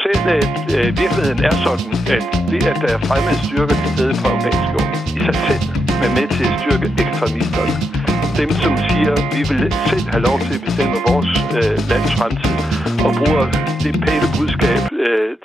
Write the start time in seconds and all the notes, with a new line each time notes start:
0.14 A#1 G#3 C#4 F4, muted clean electric guitar stroke, kick, snare, closed hi-hat, shekere
0.28 shekere
0.42 C#3 G#3 C#4 F4, kick, closed hi-hat, high conga, shekere
0.56 D#3, closed hi-hat, shekere
0.69 G#1, closed hi-hat, shekere
0.83 F3, high conga, shekere
0.97 G#3 C#4 F4, kick, open hi-hat, shekere
1.10 A#1 D#3, snare, closed hi-hat, shekere
1.24 closed hi-hat, high conga, shekere
1.38 C#3, kick, high conga, shekere
1.51 F2 F3 G#3 C#4 F4, kick, snare, closed hi-hat, high conga, shekere
1.65 snare, closed hi-hat, shekere
1.78 closed hi-hat, high conga, shekere
1.92 A#1 F3, snare, shekere
2.06 G3 G#3 C#4, closed hi-hat, shekere
2.20 C#4 F4, closed hi-hat, shekere
2.33 F2 F3, kick, closed hi-hat, shekere
2.48 high conga, shekere
2.60 C#3 G#3 F4, kick, closed hi-hat, high conga, shekere
2.75 D#3, closed hi-hat, shekere
2.88 G#1, closed hi-hat, shekere
3.02 F3, snare, shekere
3.15 G#3 C#4 F4, kick, snare, open hi-hat, shekere
3.29 A#1 D#3, snare, closed hi-hat, shekere
3.43 closed hi-hat, high conga, shekere
3.57 C#3, muted fingered electric bass stroke, kick, high conga, shekere
3.69 D#2 F3 G#3 C#4 F4, kick, snare, closed hi-hat, high conga, shekere
3.84 G3, snare, closed hi-hat, shekere
3.97 closed hi-hat, high conga, shekere
4.11 A#2 F3, snare, shekere
4.24 G3 G#3 C#4 F4, kick, closed hi-hat, shekere
4.38 C#4 F4, closed hi-hat, shekere
4.52 F1 D#3 F3 G#3 C4 F4, kick, snare, closed hi-hat, shekere
4.66 shekere
4.79 C#3 D#3 G#3 C4 F4, kick, closed hi-hat, high conga, shekere
4.94 D#3, snare, closed hi-hat, shekere
5.06 D#2, closed hi-hat, shekere
5.20 F3, high conga, shekere
5.33 D#3 G#3 C4 F4, kick, snare, open hi-hat, shekere
5.48 F1 D#3, snare, closed hi-hat, shekere
5.61 closed hi-hat, high conga, shekere
5.75 C#3, kick, high conga, shekere
5.88 C2 D#3 F3 G#3 C4 F4, kick, snare, closed hi-hat, high conga, shekere
6.02 G3 G#3 C4 F4, snare, closed hi-hat, shekere
6.16 closed hi-hat, high conga, shekere
6.30 F1 F3, snare, shekere
6.43 D#3 G3 G#3 C4 F4, closed hi-hat, high conga, shekere
6.57 G#3 C4 F4, closed hi-hat, shekere
6.70 C2 F3, kick, closed hi-hat, shekere
6.85 high conga, shekere
6.98 C#3 D#3 G#3 C4 F4, kick, closed hi-hat, high conga, shekere
7.13 D#3, snare, closed hi-hat, shekere
7.26 D#2, closed hi-hat, shekere
7.40 F3, snare, high conga, shekere
7.53 D#3 G#3 C4 F4, kick, open hi-hat, shekere
7.67 F1 D#3, snare, closed hi-hat, shekere
7.81 closed hi-hat, high conga, shekere
7.94 C#3, muted fingered electric bass stroke, kick, high conga, shekere
8.07 A#1 D#3 F3 G#3 C4 F4, kick, snare, closed hi-hat, high conga, shekere
8.22 G3, snare, closed hi-hat, low conga, shekere
8.35 closed hi-hat, low conga, shekere
8.49 G#1 F3, snare, low conga, shekere
8.61 D#3 G3 G#3 C4 F4, kick, closed hi-hat, low conga, shekere
8.76 G#3 C4 F4, closed hi-hat, low conga, shekere
8.89 A#1 F3 G#3 C#4 F4, kick, closed hi-hat, shekere
9.04 high conga, shekere
9.16 C#3 G#3 C#4 F4, kick, closed hi-hat, high conga, shekere
9.31 D#3, snare, closed hi-hat, shekere
9.43 G#1, closed hi-hat, shekere
9.58 F3, high conga, shekere
9.71 G#3 C#4 F4, kick, open hi-hat, shekere
9.85 A#1 D#3, snare, closed hi-hat, shekere
9.98 closed hi-hat, high conga, shekere
10.12 C#3, kick, high conga, shekere
10.25 F2 G#3 C#4 F4, muted clean electric guitar stroke, kick, snare, closed hi-hat, high conga, shekere
10.39 A#3, snare, closed hi-hat, shekere
10.52 closed hi-hat, high conga, shekere
10.66 A#1 F3, snare, shekere
10.79 G3 G#3 C#4 F4, closed hi-hat, shekere
10.92 C#4 F4, closed hi-hat, shekere
11.06 F2 F3, kick, closed hi-hat, shekere
11.21 high conga, shekere
11.34 C#3 G#3 C#4 F4, kick, snare, closed hi-hat, high conga, shekere
11.48 D#3, closed hi-hat, shekere
11.62 G#1, closed hi-hat, shekere
11.76 snare, high conga, shekere
11.89 G#3 C#4 F4, kick, open hi-hat, shekere
12.02 A#1 D#3, snare, closed hi-hat, shekere
12.16 closed hi-hat, high conga, shekere
12.30 C#3, muted fingered electric bass stroke, kick, shekere
12.43 D#2 F3 G#3 C#4 F4, kick, snare, closed hi-hat, high conga, shekere
12.58 muted clean electric guitar stroke, snare, closed hi-hat, shekere
12.71 snare, closed hi-hat, high conga, shekere
12.85 A#2, snare, shekere
12.98 G3 C#4 F4, kick, closed hi-hat, high conga, shekere
13.13 C#4 F4, closed hi-hat, shekere
13.25 F1 D#3 F3 G#3 C4 F4, kick, closed hi-hat, shekere
13.40 high conga, shekere
13.52 C#3 D#3 G#3 C4 F4, kick, closed hi-hat, high conga, shekere
13.66 D#3, snare, closed hi-hat, shekere
13.79 D#2, closed hi-hat, shekere
13.94 F3, high conga, shekere
14.07 D#3 G#3 C4 F4, kick, open hi-hat, shekere
14.21 F1 D#3, snare, closed hi-hat, shekere
14.34 snare, closed hi-hat, high conga, shekere
14.48 C#3, kick, high conga, shekere
14.61 C2 D#3 F3 G#3 C4 F4, kick, snare, closed hi-hat, high conga, shekere
14.75 G3 G#3 C4 F4, snare, closed hi-hat, shekere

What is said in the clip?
selv, at øh, virkeligheden er sådan, at det, at der er fremmede styrker til stede på afghansk jord, i sig selv er med til at styrke ekstremisterne. Dem, som siger, vi vil selv have lov til at bestemme vores øh, lands fremtid, og bruger det pæne budskab øh,